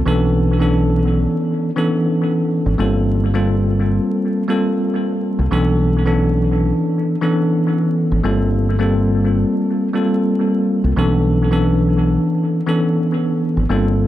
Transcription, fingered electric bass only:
0.06 1.26 B1 loud
2.66 2.77 G#1 medium
2.79 3.98 G1 loud
5.39 5.50 C2 medium
5.52 6.71 B1 loud
8.12 8.22 G#1 medium
8.24 9.44 G1 loud
10.84 10.95 C2 medium
10.97 12.16 B1 loud
13.57 13.68 G#1 medium
13.70 14.07 G1 loud

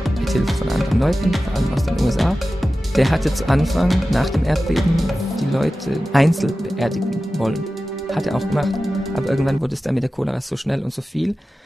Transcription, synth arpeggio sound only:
0.06 0.13 G3 loud
0.16 0.23 A#3 loud
0.27 0.34 G3 medium
0.38 0.42 G3 medium
0.81 0.88 G4 medium
1.24 1.28 G3 loud
1.34 1.41 G4 medium
1.45 1.49 A3 medium
1.56 1.63 G3 medium
1.77 1.84 G3 loud
1.88 1.95 A#3 loud
1.99 2.05 G3 medium
2.09 2.13 G3 medium
2.52 2.59 G4 medium
2.95 2.99 G3 loud
3.06 3.13 G4 medium
3.16 3.21 A3 medium
3.27 3.34 G3 medium
3.49 3.55 G3 loud
3.59 3.66 A#3 loud
3.70 3.77 G3 medium
3.81 3.85 G3 medium
4.24 4.30 G4 medium
4.56 4.63 F3 loud
4.66 4.77 F3 loud
4.77 4.81 G3 loud
4.88 4.92 G3 medium
4.99 5.03 G3 medium
5.20 5.27 G3 loud
5.31 5.38 A#3 loud
5.41 5.48 G3 medium
5.52 5.56 G3 medium
5.95 6.02 G4 medium
6.38 6.42 G3 loud
6.49 6.55 G4 medium
6.59 6.63 A3 medium
6.70 6.77 G3 medium
6.91 6.98 G3 loud
7.02 7.09 A#3 loud
7.13 7.20 G3 medium
7.24 7.28 G3 medium
7.66 7.73 G4 medium
8.09 8.13 G3 loud
8.20 8.27 G4 medium
8.31 8.35 A3 medium
8.41 8.48 G3 medium
8.63 8.70 G3 loud
8.74 8.80 A#3 loud
8.84 8.91 G3 medium
8.95 8.99 G3 medium
9.38 9.45 G4 medium

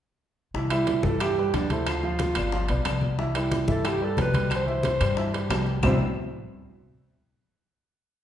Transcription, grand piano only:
0.55 0.68 E3 medium
0.55 0.69 E4 medium
0.55 0.69 E5 medium
0.72 0.98 G3 medium
0.72 0.98 G4 medium
0.72 0.99 B4 medium
1.04 1.18 E3 medium
1.04 1.18 E4 medium
1.04 1.18 E5 medium
1.21 1.35 E3 medium
1.21 1.35 E4 medium
1.21 1.35 E5 medium
1.38 1.65 G3 medium
1.38 1.65 G4 medium
1.38 1.65 B4 medium
1.71 1.98 A3 medium
1.71 1.98 A4 medium
1.71 1.98 C5 medium
2.03 2.30 F3 medium
2.03 2.31 F4 medium
2.03 2.31 F5 medium
2.36 2.50 B3 medium
2.36 2.50 B4 medium
2.36 2.50 D5 medium
2.53 2.67 F3 medium
2.53 2.67 F4 medium
2.53 2.67 F5 medium
2.69 2.83 B3 medium
2.69 2.83 B4 medium
2.69 2.83 D5 medium
2.85 3.13 B3 medium
2.85 3.13 B4 medium
2.85 3.13 D5 medium
3.18 3.32 E3 medium
3.18 3.32 E4 medium
3.18 3.33 E5 medium
3.34 3.62 G3 medium
3.34 3.62 G4 medium
3.34 3.63 B4 medium
3.68 3.82 E3 medium
3.68 3.82 E4 medium
3.68 3.82 E5 medium
3.84 3.98 E3 medium
3.84 3.98 E4 medium
3.84 3.98 E5 medium
4.01 4.28 G3 medium
4.01 4.28 G4 medium
4.01 4.29 B4 medium
4.34 4.61 G3 medium
4.34 4.61 G4 medium
4.34 4.62 B4 medium
4.66 4.94 E3 medium
4.66 4.94 E4 medium
4.66 4.95 E5 medium
5.00 5.14 G3 medium
5.00 5.15 G4 medium
5.00 5.15 B4 medium
5.18 5.31 E3 medium
5.18 5.31 E4 medium
5.18 5.31 E5 medium
5.33 5.47 G3 medium
5.33 5.47 G4 medium
5.33 5.47 B4 medium
5.51 5.78 G3 medium
5.51 5.78 G4 medium
5.51 5.78 B4 medium
5.84 5.99 C3 medium
5.84 5.99 G3 medium
5.84 5.99 B3 medium
5.84 5.99 C4 medium
5.84 5.99 D4 medium
5.84 6.00 E4 medium

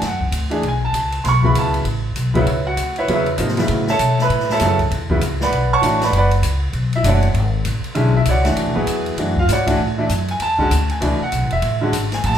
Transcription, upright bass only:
0.02 0.31 F#2 medium
0.32 0.61 D2 medium
0.62 0.92 B1 medium
0.93 1.23 C#2 medium
1.24 1.54 B1 medium
1.55 1.84 C#2 medium
1.85 2.15 A1 medium
2.16 2.46 B1 medium
2.46 2.76 C#2 medium
2.77 3.07 D2 medium
3.08 3.37 E2 medium
3.38 3.68 G#2 medium
3.69 3.98 A2 medium
3.99 4.29 B2 medium
4.29 4.59 A2 medium
4.61 4.90 F#2 medium
4.91 5.20 E2 medium
5.22 5.51 C#2 medium
5.52 5.81 B1 medium
5.82 6.11 A1 medium
6.12 6.41 F#1 medium
6.42 6.72 C#2 medium
6.73 7.03 B1 medium
7.04 7.33 F#1 medium
7.34 7.64 G#1 medium
7.66 7.83 A1 medium
7.85 muted upright bass stroke soft
7.96 8.26 B1 medium
8.26 8.55 C#2 medium
8.56 8.66 D2 medium
8.66 8.76 B1 medium
8.77 8.86 A1 medium
8.86 9.16 E2 medium
9.16 9.47 F#2 medium
9.47 9.77 G#2 medium
9.78 10.08 A2 medium
10.09 10.39 F#2 medium
10.40 10.70 E2 medium
10.71 11.00 D2 loud
11.01 11.19 C#2 medium
11.20 muted upright bass stroke soft
11.32 11.43 B1 medium
11.43 11.51 A1 medium
11.52 11.61 E1 medium
11.62 11.92 A1 medium
11.92 12.22 G#1 medium
12.24 12.34 A1 loud
12.34 12.37 E1 medium

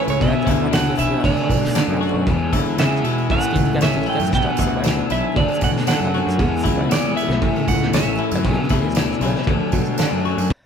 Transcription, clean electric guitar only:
0.00 0.20 A2 medium
0.00 0.21 C#4 medium
0.00 0.20 E4 medium
0.20 1.23 B2 medium
0.46 0.96 E4 medium
0.71 1.23 D4 medium
0.98 1.23 E4 medium
1.24 2.26 D3 medium
1.75 2.27 D4 medium
2.01 2.27 F#4 medium
2.27 3.30 E2 medium
2.53 3.03 E4 medium
2.79 3.30 B3 medium
3.04 3.30 E4 medium
3.30 4.33 A2 medium
3.82 4.33 C#4 medium
4.06 4.32 E4 medium
4.33 5.36 B2 medium
4.59 5.09 E4 medium
4.84 5.36 D4 medium
5.11 5.36 E4 medium
5.37 6.39 D3 medium
5.87 6.39 D4 medium
6.14 6.39 F#4 medium
6.39 7.42 E2 medium
6.64 7.15 E4 medium
6.89 7.41 B3 medium
7.16 7.42 E4 medium
7.42 8.44 A2 medium
7.94 8.45 C#4 medium
8.19 8.45 E4 medium
8.44 9.47 B2 medium
8.71 9.21 E4 medium
8.97 9.48 D4 medium
9.23 9.48 E4 medium
9.48 10.51 D3 medium
9.99 10.51 D4 medium
10.25 10.51 F#4 medium

